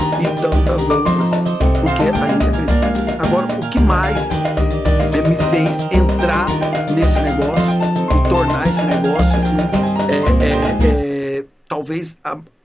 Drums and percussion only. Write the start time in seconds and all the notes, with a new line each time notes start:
0.12 pandeiro, tamborim, shaker
0.25 pandeiro, tamborim
0.37 pandeiro, shaker
0.52 pandeiro, tamborim, shaker, surdo
0.67 pandeiro, tamborim, shaker
0.78 pandeiro, shaker
0.91 pandeiro, tamborim, shaker
1.06 pandeiro, tamborim, shaker, surdo
1.21 pandeiro, shaker
1.33 pandeiro, tamborim, shaker
1.46 pandeiro, shaker
1.61 pandeiro, tamborim, shaker, surdo
1.75 pandeiro, tamborim, shaker
1.87 pandeiro, shaker
2.00 pandeiro, tamborim, shaker
2.15 pandeiro, shaker, surdo
2.29 pandeiro, tamborim, shaker
2.40 pandeiro, tamborim, surdo
2.54 pandeiro, shaker
2.68 pandeiro, tamborim, shaker, surdo
2.82 pandeiro, tamborim, shaker
2.95 pandeiro
3.08 pandeiro, tamborim, shaker
3.23 pandeiro, tamborim, shaker, surdo
3.38 pandeiro, shaker
3.49 pandeiro, tamborim
3.62 pandeiro, shaker
3.77 pandeiro, tamborim, shaker, surdo
3.91 pandeiro, tamborim, shaker
4.03 pandeiro
4.17 pandeiro, tamborim, shaker
4.31 pandeiro, shaker, surdo
4.45 pandeiro, tamborim, shaker
4.57 pandeiro, tamborim, surdo
4.70 pandeiro, shaker
4.85 pandeiro, tamborim, shaker, surdo
5.00 pandeiro, tamborim, shaker
5.12 pandeiro, shaker
5.25 pandeiro, tamborim, shaker
5.40 pandeiro, tamborim, shaker, surdo
5.54 pandeiro, shaker
5.66 pandeiro, tamborim
5.79 pandeiro, shaker
5.94 pandeiro, tamborim, shaker, surdo
6.09 pandeiro, tamborim, shaker
6.21 pandeiro
6.33 pandeiro, tamborim, shaker
6.48 pandeiro, shaker, surdo
6.62 pandeiro, tamborim, shaker
6.75 pandeiro, tamborim
6.87 pandeiro, shaker
7.02 pandeiro, tamborim, shaker, surdo
7.16 pandeiro, tamborim, shaker
7.28 pandeiro, shaker
7.42 pandeiro, tamborim, shaker
7.57 pandeiro, tamborim, shaker, surdo
7.70 pandeiro, shaker
7.82 pandeiro, tamborim
7.96 pandeiro, shaker
8.10 pandeiro, tamborim, shaker, surdo
8.25 pandeiro, tamborim, shaker
8.37 pandeiro
8.50 pandeiro, tamborim, shaker
8.65 pandeiro, shaker, surdo
8.79 pandeiro, tamborim, shaker
8.91 pandeiro, tamborim
9.04 pandeiro, shaker
9.19 pandeiro, tamborim, shaker, surdo
9.33 pandeiro, tamborim, shaker
9.45 pandeiro, shaker
9.59 pandeiro, tamborim, shaker
9.74 pandeiro, tamborim, shaker, surdo
9.87 pandeiro, shaker
9.99 pandeiro, tamborim
10.12 pandeiro, shaker
10.26 pandeiro, tamborim, shaker, surdo
10.40 pandeiro, tamborim, shaker
10.52 pandeiro
10.65 pandeiro, tamborim, shaker
10.79 surdo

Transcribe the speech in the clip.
e tantas outras, porque a gente acredita. Agora, o que mais é, me fez entrar nesse negócio e tornar esse negócio assim, é, é, é talvez a,